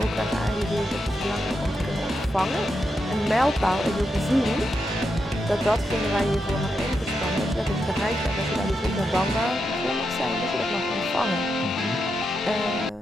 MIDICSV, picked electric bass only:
0, 0, Header, 1, 2, 480
1, 0, Start_track
1, 0, Tempo, 293542
1, 57, Time_signature, 4, 2, 24, 8
1, 21081, End_track
2, 0, Start_track
2, 0, Title_t, "Picked electric bass"
2, 0, Program_c, 0, 34
2, 40, Note_on_c, 0, 33, 90
2, 191, Note_off_c, 0, 33, 0
2, 292, Note_on_c, 0, 33, 85
2, 439, Note_off_c, 0, 33, 0
2, 531, Note_on_c, 0, 33, 90
2, 678, Note_off_c, 0, 33, 0
2, 763, Note_on_c, 0, 33, 79
2, 913, Note_off_c, 0, 33, 0
2, 1005, Note_on_c, 0, 45, 86
2, 1154, Note_off_c, 0, 45, 0
2, 1233, Note_on_c, 0, 33, 89
2, 1386, Note_off_c, 0, 33, 0
2, 1472, Note_on_c, 0, 33, 93
2, 1625, Note_off_c, 0, 33, 0
2, 1735, Note_on_c, 0, 31, 90
2, 1881, Note_off_c, 0, 31, 0
2, 1980, Note_on_c, 0, 31, 93
2, 2125, Note_off_c, 0, 31, 0
2, 2220, Note_on_c, 0, 31, 84
2, 2364, Note_off_c, 0, 31, 0
2, 2455, Note_on_c, 0, 31, 83
2, 2601, Note_off_c, 0, 31, 0
2, 2703, Note_on_c, 0, 31, 87
2, 2847, Note_off_c, 0, 31, 0
2, 2939, Note_on_c, 0, 31, 96
2, 3084, Note_off_c, 0, 31, 0
2, 3172, Note_on_c, 0, 31, 95
2, 3319, Note_off_c, 0, 31, 0
2, 3411, Note_on_c, 0, 37, 90
2, 3559, Note_off_c, 0, 37, 0
2, 3663, Note_on_c, 0, 38, 88
2, 3807, Note_off_c, 0, 38, 0
2, 3899, Note_on_c, 0, 38, 97
2, 4044, Note_off_c, 0, 38, 0
2, 4129, Note_on_c, 0, 38, 84
2, 4278, Note_off_c, 0, 38, 0
2, 4374, Note_on_c, 0, 38, 92
2, 4521, Note_off_c, 0, 38, 0
2, 4620, Note_on_c, 0, 38, 87
2, 4765, Note_off_c, 0, 38, 0
2, 4859, Note_on_c, 0, 50, 91
2, 5004, Note_off_c, 0, 50, 0
2, 5083, Note_on_c, 0, 38, 89
2, 5233, Note_off_c, 0, 38, 0
2, 5312, Note_on_c, 0, 38, 91
2, 5465, Note_off_c, 0, 38, 0
2, 5553, Note_on_c, 0, 38, 84
2, 5707, Note_off_c, 0, 38, 0
2, 5825, Note_on_c, 0, 38, 96
2, 5968, Note_off_c, 0, 38, 0
2, 6035, Note_on_c, 0, 38, 77
2, 6187, Note_off_c, 0, 38, 0
2, 6270, Note_on_c, 0, 38, 93
2, 6424, Note_off_c, 0, 38, 0
2, 6539, Note_on_c, 0, 38, 91
2, 6684, Note_off_c, 0, 38, 0
2, 6783, Note_on_c, 0, 38, 93
2, 6927, Note_off_c, 0, 38, 0
2, 7011, Note_on_c, 0, 38, 92
2, 7159, Note_off_c, 0, 38, 0
2, 7243, Note_on_c, 0, 38, 95
2, 7393, Note_off_c, 0, 38, 0
2, 7484, Note_on_c, 0, 35, 90
2, 7634, Note_off_c, 0, 35, 0
2, 7732, Note_on_c, 0, 33, 89
2, 7879, Note_off_c, 0, 33, 0
2, 7972, Note_on_c, 0, 33, 84
2, 8119, Note_off_c, 0, 33, 0
2, 8206, Note_on_c, 0, 33, 89
2, 8355, Note_off_c, 0, 33, 0
2, 8454, Note_on_c, 0, 33, 78
2, 8601, Note_off_c, 0, 33, 0
2, 8696, Note_on_c, 0, 45, 90
2, 8842, Note_off_c, 0, 45, 0
2, 8917, Note_on_c, 0, 33, 85
2, 9069, Note_off_c, 0, 33, 0
2, 9158, Note_on_c, 0, 33, 92
2, 9310, Note_off_c, 0, 33, 0
2, 9415, Note_on_c, 0, 31, 84
2, 9561, Note_off_c, 0, 31, 0
2, 9644, Note_on_c, 0, 31, 90
2, 9794, Note_off_c, 0, 31, 0
2, 9882, Note_on_c, 0, 31, 84
2, 10032, Note_off_c, 0, 31, 0
2, 10130, Note_on_c, 0, 31, 95
2, 10278, Note_off_c, 0, 31, 0
2, 10370, Note_on_c, 0, 31, 88
2, 10518, Note_off_c, 0, 31, 0
2, 10612, Note_on_c, 0, 31, 93
2, 10759, Note_off_c, 0, 31, 0
2, 10847, Note_on_c, 0, 31, 91
2, 10995, Note_off_c, 0, 31, 0
2, 11086, Note_on_c, 0, 31, 86
2, 11235, Note_off_c, 0, 31, 0
2, 11333, Note_on_c, 0, 38, 90
2, 11480, Note_off_c, 0, 38, 0
2, 11563, Note_on_c, 0, 38, 94
2, 11713, Note_off_c, 0, 38, 0
2, 11808, Note_on_c, 0, 38, 89
2, 11957, Note_off_c, 0, 38, 0
2, 12041, Note_on_c, 0, 38, 85
2, 12191, Note_off_c, 0, 38, 0
2, 12297, Note_on_c, 0, 38, 91
2, 12443, Note_off_c, 0, 38, 0
2, 12531, Note_on_c, 0, 50, 87
2, 12678, Note_off_c, 0, 50, 0
2, 12756, Note_on_c, 0, 38, 84
2, 12908, Note_off_c, 0, 38, 0
2, 13001, Note_on_c, 0, 38, 89
2, 13152, Note_off_c, 0, 38, 0
2, 13242, Note_on_c, 0, 38, 93
2, 13392, Note_off_c, 0, 38, 0
2, 13494, Note_on_c, 0, 38, 92
2, 13641, Note_off_c, 0, 38, 0
2, 13718, Note_on_c, 0, 38, 82
2, 13869, Note_off_c, 0, 38, 0
2, 13968, Note_on_c, 0, 38, 89
2, 14116, Note_off_c, 0, 38, 0
2, 14212, Note_on_c, 0, 38, 84
2, 14359, Note_off_c, 0, 38, 0
2, 14462, Note_on_c, 0, 38, 93
2, 14606, Note_off_c, 0, 38, 0
2, 14701, Note_on_c, 0, 38, 87
2, 14845, Note_off_c, 0, 38, 0
2, 14936, Note_on_c, 0, 38, 86
2, 15082, Note_off_c, 0, 38, 0
2, 15166, Note_on_c, 0, 35, 92
2, 15315, Note_off_c, 0, 35, 0
2, 21081, End_track
0, 0, End_of_file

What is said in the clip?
ook werd aangegeven, het is belangrijk om te kunnen ontvangen. Een mijlpaal is ook zien dat datgene waar je je voor hebt ingespannen, dat je dat dus bereikt hebt, dat je daar dus ook weer dankbaar voor mag zijn, dat je dat mag ontvangen. Mhm. Eh,